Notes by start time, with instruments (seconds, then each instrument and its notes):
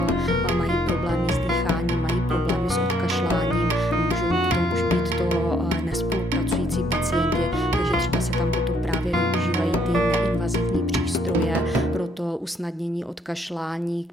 0.08 fingered electric bass F1, upright piano C#3 C#4 D#4, tenor saxophone F4, high bongo, low bongo, high conga, low timbale
0.28 upright piano B2 B3 B4, tenor saxophone A#4, high conga
0.48 tenor saxophone G#4, high bongo, high conga, high timbale
0.69 upright piano D#3 D#4 F4, tenor saxophone F4, high bongo, high conga
0.88 upright piano B2 B3 B4, tenor saxophone D#4, high bongo, high conga, high timbale, low timbale
1.09 fingered electric bass B1, upright piano D#3 D#4 F4, tenor saxophone C4
1.29 tenor saxophone C#4, high bongo, high conga, low conga, high timbale
1.49 upright piano B2 B3 B4, tenor saxophone F4, high bongo, high conga
1.69 fingered electric bass B1, high bongo, low bongo, high conga, high timbale, low timbale
1.89 upright piano B2 B3 B4, high bongo, high conga, high timbale
2.09 upright piano B2 B3 B4, high bongo, high conga, high timbale
2.30 tenor saxophone D#3, upright piano D#3 D#4 F#4, high conga
2.49 tenor saxophone F#3, high bongo, high conga, high timbale, low timbale
2.69 fingered electric bass F#2, upright piano B2 B3 B4, tenor saxophone B3, high conga
2.90 tenor saxophone A#3, high bongo, high conga, high timbale
3.10 upright piano D#3 D#4 F#4, tenor saxophone B3, high conga, high timbale
3.30 fingered electric bass A#1, upright piano D#3 D#4 F#4, tenor saxophone C#4, high bongo, low bongo, high conga, low timbale
3.50 upright piano A#2 A#3 A#4, tenor saxophone D#4, high conga
3.70 tenor saxophone D4, high bongo, high timbale
3.91 upright piano D3 D4 F4, tenor saxophone D#4, high bongo, high conga
4.10 upright piano A#2 A#3 A#4, tenor saxophone F4, high bongo, high conga, high timbale, low timbale
4.30 fingered electric bass F2, upright piano D3 D4 F4, tenor saxophone F#4
4.51 tenor saxophone F4, high bongo, high conga, low conga, high timbale
4.71 upright piano A#2 A#3 A#4, high bongo, high conga
4.90 fingered electric bass D#2, high bongo, low bongo, high conga, high timbale, low timbale
5.11 upright piano A#2 A#3 A#4, high bongo, high conga, high timbale
5.31 upright piano A#2 A#3 A#4, high bongo, high conga, high timbale
5.51 upright piano C#3 C#4 D#4, high conga
5.71 high bongo, high conga, high timbale, low timbale
5.91 fingered electric bass A#1, upright piano A#2 A#3 A#4, high conga
6.12 high bongo, high conga, high timbale
6.32 upright piano C#3 C#4 D#4, high conga, high timbale
6.51 fingered electric bass F1, upright piano C#3 C#4 D#4, high bongo, low bongo, high conga, low timbale
6.72 upright piano B2 B3 B4, high conga
6.92 tenor saxophone D#4, high bongo, high conga, high timbale
7.12 upright piano D#3 D#4 F4, tenor saxophone E4, high bongo, high conga
7.32 upright piano B2 B3 B4, tenor saxophone F4, high bongo, high conga, high timbale, low timbale
7.52 fingered electric bass B1, upright piano D#3 D#4 F4, tenor saxophone F#4
7.73 tenor saxophone G#4, high bongo, high conga, low conga, high timbale
7.93 upright piano B2 B3 B4, tenor saxophone F4, high bongo, high conga, low conga
8.13 fingered electric bass B1, high bongo, low bongo, high conga, high timbale, low timbale
8.33 upright piano B2 B3 B4, high bongo, high conga, high timbale
8.53 upright piano B2 B3 B4, high bongo, high conga, high timbale
8.73 upright piano D#3 D#4 F#4, high conga
8.93 high bongo, high conga, high timbale, low timbale
9.13 fingered electric bass F#2, upright piano B2 B3 B4, tenor saxophone F4, high conga
9.34 tenor saxophone D#4, high bongo, high conga, high timbale
9.54 upright piano D#3 D#4 F#4, tenor saxophone F#3, high conga, high timbale
9.73 fingered electric bass A#1, upright piano D#3 D#4 F#4, tenor saxophone B3, high bongo, low bongo, high conga, low timbale
9.94 upright piano A#2 A#3 A#4, tenor saxophone D4, high conga
10.14 high bongo, high conga, high timbale
10.34 upright piano D3 D4 F4, high bongo, high conga
10.54 upright piano A#2 A#3 A#4, high bongo, high conga, high timbale, low timbale
10.74 fingered electric bass F2, upright piano D3 D4 F4
10.94 high bongo, high conga, low conga, high timbale
11.14 upright piano A#2 A#3 A#4, high bongo, high conga
11.28 high bongo
11.35 fingered electric bass D#2, high conga, high timbale
11.42 low bongo
11.55 upright piano A#2 A#3 A#4, low bongo, low timbale
11.74 fingered electric bass D#2, upright piano D#3 A#3 C#4 D#4 F#4 A#4, low bongo, low conga, low timbale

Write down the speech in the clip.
mají problémy s dýcháním, mají problémy s odkašláním, můžou potom už být to nespolupracující pacienti pacientě, takže třeba se tam potom právě využívají ty neinvazivní přístroje pro to usnadnění odkašlání,